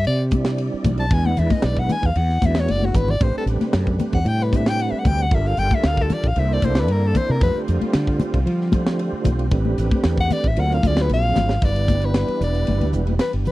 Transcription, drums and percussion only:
0.05 ride
0.31 kick, hi-hat pedal, ride, high conga
0.45 snare, ride
0.58 ride
0.84 kick, hi-hat pedal, ride, high conga, low conga
0.97 ride
1.10 kick, ride, low conga
1.26 high conga
1.37 hi-hat pedal, ride, low conga
1.50 kick, snare, ride, high conga
1.62 snare, ride
1.77 kick
1.89 hi-hat pedal, ride, high conga, low conga
2.03 kick
2.15 ride
2.29 snare
2.42 kick, hi-hat pedal, ride, high conga
2.55 snare, ride, high conga
2.68 ride, high conga
2.82 high conga
2.94 kick, hi-hat pedal, ride, low conga
3.08 low conga
3.21 kick, ride, low conga
3.47 hi-hat pedal, ride
3.61 snare, ride, high conga
3.73 snare, ride
3.87 kick
3.99 hi-hat pedal, ride, high conga, low conga
4.12 kick, ride
4.26 ride
4.40 snare
4.53 kick, hi-hat pedal, ride, high conga
4.66 snare, ride
4.79 ride
5.05 kick, hi-hat pedal, ride, high conga, low conga
5.18 ride
5.31 kick, ride, low conga
5.45 snare
5.57 hi-hat pedal, ride
5.70 kick, ride, high conga
5.84 snare, ride
5.97 kick
6.10 snare, hi-hat pedal, ride, high conga, low conga
6.24 kick
6.36 ride
6.62 kick, hi-hat pedal, ride, high conga
6.75 snare, ride
6.88 ride
7.15 kick, hi-hat pedal, ride, high conga, low conga
7.41 kick, ride, low conga
7.68 hi-hat pedal, ride
7.81 ride, high conga
7.93 snare, ride
8.07 kick
8.20 hi-hat pedal, ride, high conga, low conga
8.34 kick, ride
8.47 ride
8.61 snare
8.72 kick, hi-hat pedal, ride, high conga
8.86 snare, ride
8.99 ride
9.24 kick, hi-hat pedal, ride, high conga, low conga
9.39 ride
9.51 kick, ride, low conga
9.65 high conga
9.78 hi-hat pedal, ride
9.91 kick, ride, high conga
10.04 snare, ride
10.17 kick
10.30 snare, hi-hat pedal, ride, high conga, low conga
10.44 kick
10.56 ride
10.71 snare
10.83 kick, hi-hat pedal, ride, high conga
10.97 snare, ride
11.09 ride
11.36 snare, hi-hat pedal, high conga, low conga
11.49 snare
11.62 kick, ride
11.76 ride
11.88 kick, snare, hi-hat pedal, high conga
12.02 ride
12.14 snare, ride
12.28 ride
12.41 snare, hi-hat pedal, low conga
12.54 snare, ride
12.67 ride, high conga
12.81 ride, high conga
12.93 hi-hat pedal
13.07 ride, high conga
13.19 snare, ride
13.33 snare, ride
13.45 hi-hat pedal, low conga

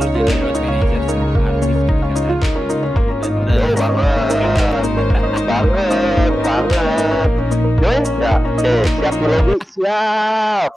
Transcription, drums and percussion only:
0.01 shaker
0.28 kick, clap
0.55 shaker
0.82 kick
1.09 shaker
1.35 kick
1.62 shaker
1.89 kick
2.16 shaker
2.42 kick, clap
2.70 shaker
2.96 kick
3.23 shaker
3.50 kick
3.77 shaker
4.03 kick
4.30 shaker
4.57 kick, clap
4.84 shaker
5.10 kick
5.37 shaker
5.64 kick
5.91 shaker
6.17 kick
6.44 shaker
6.71 kick, clap
6.98 shaker
7.24 kick
7.52 shaker
7.78 kick
8.05 shaker
8.31 kick
8.59 shaker
8.85 kick, clap
9.12 shaker
9.39 kick

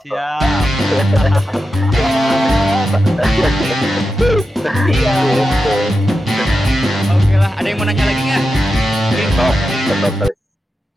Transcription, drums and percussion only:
0.40 kick, ride, shaker
0.60 kick, ride, shaker
0.79 snare, ride, shaker
0.97 ride, shaker
1.08 shaker
1.16 kick, ride, shaker
1.35 ride, shaker
1.53 snare, ride, shaker
1.73 ride, shaker
1.84 shaker
1.92 kick, ride, shaker
2.11 ride, shaker
2.30 snare, ride, shaker
2.49 kick, ride, shaker
2.60 shaker
2.68 ride, shaker
2.87 ride, shaker
3.06 snare, ride, shaker
3.23 kick, ride, shaker
3.34 shaker
3.44 kick, ride, shaker
3.63 ride, shaker
3.81 snare, ride, shaker
4.00 ride
4.12 shaker
4.19 kick, ride, shaker
4.38 ride, shaker
4.56 snare, ride, shaker
4.76 ride, shaker
4.87 shaker
4.94 kick, ride, shaker
5.13 ride, shaker
5.32 snare, ride, shaker
5.51 kick, ride, shaker
5.63 shaker
5.71 ride, shaker
5.90 ride, shaker
6.01 shaker
6.08 snare, ride, shaker
6.28 snare, shaker
6.37 shaker
6.46 kick, crash, shaker
6.65 kick, ride, shaker
6.83 snare, ride, shaker
7.03 ride, shaker
7.22 kick, ride, shaker
7.42 ride, shaker
7.61 snare, ride, shaker
7.79 ride, shaker
7.90 shaker
7.98 kick, ride, shaker
8.18 ride, shaker
8.36 snare, ride, shaker
8.55 kick, ride, shaker
8.66 shaker
8.73 kick, ride, shaker
8.92 ride, shaker
9.11 snare, ride, shaker
9.30 kick, ride, shaker
9.40 shaker
9.48 kick, ride, shaker
9.68 ride, shaker
9.86 snare, ride, shaker
10.05 ride, shaker
10.25 kick, ride, shaker

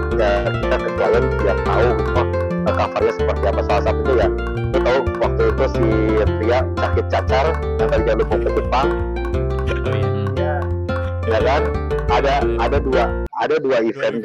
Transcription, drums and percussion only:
0.03 calabash click
0.11 calabash thump
0.37 calabash click
0.54 calabash thump
0.72 calabash click
0.88 calabash click
0.96 calabash thump
1.05 calabash click
1.39 calabash thump, calabash click
1.73 calabash click
1.82 calabash thump
1.98 calabash click
2.06 calabash click
2.14 calabash thump
2.41 calabash click
2.58 calabash thump
2.75 calabash click
2.92 calabash click
3.00 calabash thump
3.10 calabash click
3.43 calabash thump, calabash click
3.78 calabash click
3.87 calabash thump
4.05 calabash click
4.13 calabash click
4.22 calabash thump, calabash click
4.47 calabash click
4.55 calabash click
4.64 calabash thump, calabash click
4.81 calabash click
5.07 calabash thump
5.15 calabash click
5.50 calabash thump, calabash click
5.83 calabash click
5.92 calabash thump, calabash click
6.09 calabash click
6.17 calabash click
6.26 calabash thump
6.52 calabash click
6.60 calabash thump
6.86 calabash click
6.93 calabash thump, calabash click
7.19 calabash click
7.27 calabash thump
7.46 calabash click
7.54 calabash click
7.62 calabash thump
7.80 calabash click
7.89 calabash click
7.97 calabash thump
8.22 calabash click
8.30 calabash thump
8.57 calabash click
8.65 calabash thump
8.91 calabash click
8.99 calabash thump, calabash click
9.25 calabash click
9.33 calabash thump
9.50 calabash click
9.59 calabash click
9.67 calabash thump
9.84 calabash click
9.93 calabash click
10.01 calabash thump
10.27 calabash click
10.36 calabash thump
10.62 calabash click
10.71 calabash thump
10.96 calabash click
11.05 calabash thump, calabash click
11.31 calabash click
11.40 calabash thump
11.58 calabash click
11.65 calabash click
11.74 calabash thump
11.91 calabash click
11.99 calabash click
12.08 calabash thump
12.33 calabash click
12.42 calabash thump
12.67 calabash click
12.76 calabash thump
12.85 calabash click
13.02 calabash click
13.09 calabash thump

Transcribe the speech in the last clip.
eh, kita ke klien biar tahu gitu oh covernya seperti apa salah satunya ya lu tahu waktu itu si Tria sakit cacar yang tadi lu mau ke Jepang Hmm. oh iya Mm-mm. ya kan ada Iya, iya. ada dua ada dua event event.